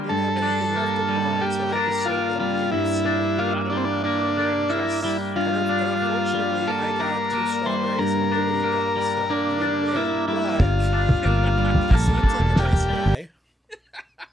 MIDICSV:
0, 0, Header, 1, 5, 480
1, 0, Start_track
1, 0, Tempo, 655738
1, 77, Time_signature, 4, 2, 24, 8
1, 9624, End_track
2, 0, Start_track
2, 0, Title_t, "Transistor combo organ"
2, 0, Program_c, 0, 18
2, 68, Note_on_c, 0, 69, 102
2, 1036, Note_on_c, 0, 67, 95
2, 1063, Note_off_c, 0, 69, 0
2, 1261, Note_off_c, 0, 67, 0
2, 1262, Note_on_c, 0, 70, 109
2, 1504, Note_on_c, 0, 65, 104
2, 1519, Note_off_c, 0, 70, 0
2, 1745, Note_off_c, 0, 65, 0
2, 1754, Note_on_c, 0, 65, 87
2, 1980, Note_off_c, 0, 65, 0
2, 1988, Note_on_c, 0, 64, 102
2, 2477, Note_on_c, 0, 65, 99
2, 2489, Note_off_c, 0, 64, 0
2, 2586, Note_off_c, 0, 65, 0
2, 2706, Note_on_c, 0, 62, 88
2, 2758, Note_on_c, 0, 60, 68
2, 2766, Note_off_c, 0, 62, 0
2, 2814, Note_on_c, 0, 62, 92
2, 2816, Note_off_c, 0, 60, 0
2, 2945, Note_off_c, 0, 62, 0
2, 2954, Note_on_c, 0, 62, 95
2, 3439, Note_on_c, 0, 64, 97
2, 3453, Note_off_c, 0, 62, 0
2, 3664, Note_off_c, 0, 64, 0
2, 3680, Note_on_c, 0, 64, 90
2, 3788, Note_off_c, 0, 64, 0
2, 3924, Note_on_c, 0, 65, 100
2, 4886, Note_on_c, 0, 69, 99
2, 4911, Note_off_c, 0, 65, 0
2, 5122, Note_on_c, 0, 70, 101
2, 5131, Note_off_c, 0, 69, 0
2, 5607, Note_on_c, 0, 72, 93
2, 5616, Note_off_c, 0, 70, 0
2, 5845, Note_on_c, 0, 70, 101
2, 5851, Note_off_c, 0, 72, 0
2, 6809, Note_on_c, 0, 62, 90
2, 6831, Note_off_c, 0, 70, 0
2, 7291, Note_on_c, 0, 64, 84
2, 7298, Note_off_c, 0, 62, 0
2, 7508, Note_off_c, 0, 64, 0
2, 7524, Note_on_c, 0, 64, 80
2, 7768, Note_off_c, 0, 64, 0
2, 7768, Note_on_c, 0, 65, 100
2, 8743, Note_on_c, 0, 69, 94
2, 8750, Note_off_c, 0, 65, 0
2, 9217, Note_on_c, 0, 67, 91
2, 9223, Note_off_c, 0, 69, 0
2, 9624, Note_off_c, 0, 67, 0
2, 9624, End_track
3, 0, Start_track
3, 0, Title_t, "Clean electric guitar"
3, 0, Program_c, 1, 27
3, 0, Note_on_c, 1, 50, 59
3, 0, Note_on_c, 1, 55, 71
3, 0, Note_on_c, 1, 58, 75
3, 0, Note_on_c, 1, 62, 68
3, 71, Note_on_c, 1, 43, 73
3, 75, Note_off_c, 1, 55, 0
3, 77, Note_off_c, 1, 58, 0
3, 78, Note_off_c, 1, 62, 0
3, 81, Note_off_c, 1, 50, 0
3, 310, Note_on_c, 1, 62, 80
3, 556, Note_on_c, 1, 58, 73
3, 795, Note_on_c, 1, 55, 72
3, 1030, Note_off_c, 1, 58, 0
3, 1033, Note_on_c, 1, 58, 72
3, 1279, Note_off_c, 1, 62, 0
3, 1282, Note_on_c, 1, 62, 75
3, 1516, Note_off_c, 1, 58, 0
3, 1519, Note_on_c, 1, 58, 67
3, 1754, Note_off_c, 1, 55, 0
3, 1757, Note_on_c, 1, 55, 72
3, 1995, Note_off_c, 1, 43, 0
3, 1998, Note_on_c, 1, 43, 78
3, 2234, Note_off_c, 1, 62, 0
3, 2237, Note_on_c, 1, 62, 81
3, 2479, Note_off_c, 1, 58, 0
3, 2482, Note_on_c, 1, 58, 76
3, 2724, Note_off_c, 1, 55, 0
3, 2727, Note_on_c, 1, 55, 60
3, 2961, Note_off_c, 1, 58, 0
3, 2964, Note_on_c, 1, 58, 79
3, 3200, Note_off_c, 1, 62, 0
3, 3203, Note_on_c, 1, 62, 77
3, 3434, Note_off_c, 1, 58, 0
3, 3437, Note_on_c, 1, 58, 72
3, 3687, Note_off_c, 1, 55, 0
3, 3690, Note_on_c, 1, 55, 71
3, 3920, Note_off_c, 1, 43, 0
3, 3923, Note_on_c, 1, 43, 79
3, 4164, Note_off_c, 1, 62, 0
3, 4167, Note_on_c, 1, 62, 84
3, 4400, Note_off_c, 1, 58, 0
3, 4403, Note_on_c, 1, 58, 68
3, 4635, Note_off_c, 1, 55, 0
3, 4637, Note_on_c, 1, 55, 68
3, 4882, Note_off_c, 1, 58, 0
3, 4885, Note_on_c, 1, 58, 81
3, 5121, Note_off_c, 1, 62, 0
3, 5124, Note_on_c, 1, 62, 68
3, 5360, Note_off_c, 1, 58, 0
3, 5363, Note_on_c, 1, 58, 75
3, 5604, Note_off_c, 1, 55, 0
3, 5607, Note_on_c, 1, 55, 69
3, 5842, Note_off_c, 1, 43, 0
3, 5845, Note_on_c, 1, 43, 73
3, 6084, Note_off_c, 1, 62, 0
3, 6087, Note_on_c, 1, 62, 80
3, 6320, Note_off_c, 1, 58, 0
3, 6323, Note_on_c, 1, 58, 67
3, 6558, Note_off_c, 1, 55, 0
3, 6561, Note_on_c, 1, 55, 63
3, 6802, Note_off_c, 1, 58, 0
3, 6805, Note_on_c, 1, 58, 72
3, 7035, Note_off_c, 1, 62, 0
3, 7038, Note_on_c, 1, 62, 78
3, 7279, Note_off_c, 1, 58, 0
3, 7282, Note_on_c, 1, 58, 74
3, 7520, Note_off_c, 1, 55, 0
3, 7523, Note_on_c, 1, 55, 68
3, 7754, Note_off_c, 1, 43, 0
3, 7757, Note_on_c, 1, 43, 76
3, 7997, Note_off_c, 1, 62, 0
3, 8000, Note_on_c, 1, 62, 79
3, 8230, Note_off_c, 1, 58, 0
3, 8233, Note_on_c, 1, 58, 77
3, 8471, Note_off_c, 1, 55, 0
3, 8474, Note_on_c, 1, 55, 67
3, 8711, Note_off_c, 1, 58, 0
3, 8714, Note_on_c, 1, 58, 80
3, 8950, Note_off_c, 1, 62, 0
3, 8953, Note_on_c, 1, 62, 68
3, 9191, Note_off_c, 1, 58, 0
3, 9194, Note_on_c, 1, 58, 69
3, 9432, Note_off_c, 1, 55, 0
3, 9435, Note_on_c, 1, 55, 70
3, 9624, Note_off_c, 1, 43, 0
3, 9624, Note_off_c, 1, 55, 0
3, 9624, Note_off_c, 1, 58, 0
3, 9624, Note_off_c, 1, 62, 0
3, 9624, End_track
4, 0, Start_track
4, 0, Title_t, "Fingered electric bass"
4, 0, Program_c, 2, 33
4, 7758, Note_on_c, 2, 31, 85
4, 8150, Note_off_c, 2, 31, 0
4, 8239, Note_on_c, 2, 31, 92
4, 8630, Note_off_c, 2, 31, 0
4, 8716, Note_on_c, 2, 34, 92
4, 8912, Note_off_c, 2, 34, 0
4, 9073, Note_on_c, 2, 28, 82
4, 9466, Note_off_c, 2, 28, 0
4, 9557, Note_on_c, 2, 31, 87
4, 9624, Note_off_c, 2, 31, 0
4, 9624, End_track
5, 0, Start_track
5, 0, Title_t, "Drums"
5, 7757, Note_on_c, 9, 43, 88
5, 7758, Note_on_c, 9, 36, 107
5, 7830, Note_off_c, 9, 43, 0
5, 7831, Note_off_c, 9, 36, 0
5, 8117, Note_on_c, 9, 43, 85
5, 8117, Note_on_c, 9, 47, 83
5, 8190, Note_off_c, 9, 43, 0
5, 8190, Note_off_c, 9, 47, 0
5, 8599, Note_on_c, 9, 43, 80
5, 8672, Note_off_c, 9, 43, 0
5, 8718, Note_on_c, 9, 36, 121
5, 8792, Note_off_c, 9, 36, 0
5, 8837, Note_on_c, 9, 43, 90
5, 8910, Note_off_c, 9, 43, 0
5, 8957, Note_on_c, 9, 36, 79
5, 9030, Note_off_c, 9, 36, 0
5, 9195, Note_on_c, 9, 38, 70
5, 9269, Note_off_c, 9, 38, 0
5, 9316, Note_on_c, 9, 43, 88
5, 9389, Note_off_c, 9, 43, 0
5, 9624, End_track
0, 0, End_of_file